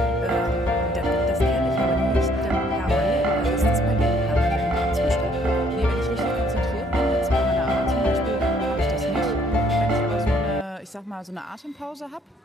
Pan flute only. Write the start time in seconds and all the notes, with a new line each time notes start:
Already playing: A#4
0.30 C5
1.03 D5
1.40 E5
2.89 D5
3.44 C5
4.00 D5
4.40 F5
4.50 G5
4.57 F5
4.75 F5
4.95 D5
5.32 C5
5.70 A4
5.89 A#4
6.16 D5
6.24 C5
6.96 D5
7.33 E5
7.69 E5
7.89 D5
8.24 C5
8.41 E5
8.61 C5
8.80 D5
9.00 D5
9.16 C5
9.70 F5
9.90 D5
10.09 C5
10.26 D5